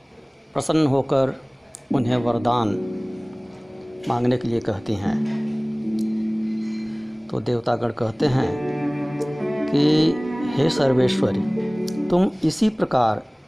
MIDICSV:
0, 0, Header, 1, 3, 480
1, 0, Start_track
1, 0, Key_signature, 2, "minor"
1, 0, Tempo, 785340
1, 1170, Time_signature, 4, 2, 24, 8
1, 4042, Tempo, 793651
1, 7368, End_track
2, 0, Start_track
2, 0, Title_t, "Felt piano"
2, 0, Program_c, 0, 0
2, 1164, Note_on_c, 0, 35, 36
2, 1266, Control_c, 0, 64, 127
2, 1652, Note_on_c, 0, 42, 26
2, 3062, Note_off_c, 0, 35, 0
2, 3087, Note_on_c, 0, 38, 44
2, 3088, Note_off_c, 0, 42, 0
2, 3102, Control_c, 0, 64, 0
2, 3202, Control_c, 0, 64, 127
2, 3563, Note_on_c, 0, 45, 32
2, 4986, Note_off_c, 0, 38, 0
2, 5002, Note_on_c, 0, 35, 37
2, 5011, Note_off_c, 0, 45, 0
2, 5022, Control_c, 0, 64, 0
2, 5120, Control_c, 0, 64, 127
2, 5133, Note_on_c, 0, 69, 30
2, 5247, Note_on_c, 0, 66, 31
2, 5325, Note_off_c, 0, 69, 0
2, 5369, Note_on_c, 0, 62, 30
2, 5442, Note_off_c, 0, 66, 0
2, 5606, Note_on_c, 0, 69, 27
2, 5721, Note_on_c, 0, 66, 28
2, 5754, Note_off_c, 0, 62, 0
2, 5800, Note_off_c, 0, 69, 0
2, 5840, Note_on_c, 0, 62, 28
2, 5917, Note_off_c, 0, 66, 0
2, 5941, Note_off_c, 0, 35, 0
2, 5969, Note_on_c, 0, 42, 30
2, 6036, Note_off_c, 0, 62, 0
2, 6085, Note_on_c, 0, 69, 30
2, 6160, Note_off_c, 0, 42, 0
2, 6202, Note_on_c, 0, 66, 32
2, 6277, Note_off_c, 0, 69, 0
2, 6320, Note_on_c, 0, 62, 31
2, 6395, Note_off_c, 0, 66, 0
2, 6552, Note_on_c, 0, 69, 33
2, 6680, Note_on_c, 0, 66, 33
2, 6704, Note_off_c, 0, 62, 0
2, 6749, Note_off_c, 0, 69, 0
2, 6795, Note_on_c, 0, 62, 31
2, 6873, Note_off_c, 0, 66, 0
2, 6919, Note_off_c, 0, 62, 0
2, 6922, Note_on_c, 0, 38, 40
2, 6933, Control_c, 0, 64, 0
2, 7037, Control_c, 0, 64, 127
2, 7037, Note_on_c, 0, 69, 31
2, 7153, Note_on_c, 0, 66, 33
2, 7230, Note_off_c, 0, 69, 0
2, 7272, Note_on_c, 0, 62, 28
2, 7348, Note_off_c, 0, 66, 0
2, 7368, Note_off_c, 0, 38, 0
2, 7368, Note_off_c, 0, 62, 0
2, 7368, End_track
3, 0, Start_track
3, 0, Title_t, "Cello"
3, 0, Program_c, 1, 42
3, 5009, Note_on_c, 1, 50, 57
3, 5726, Note_on_c, 1, 57, 47
3, 5736, Note_off_c, 1, 50, 0
3, 5963, Note_off_c, 1, 57, 0
3, 5967, Note_on_c, 1, 59, 56
3, 6682, Note_on_c, 1, 55, 53
3, 6691, Note_off_c, 1, 59, 0
3, 6919, Note_on_c, 1, 54, 47
3, 6928, Note_off_c, 1, 55, 0
3, 7368, Note_off_c, 1, 54, 0
3, 7368, End_track
0, 0, End_of_file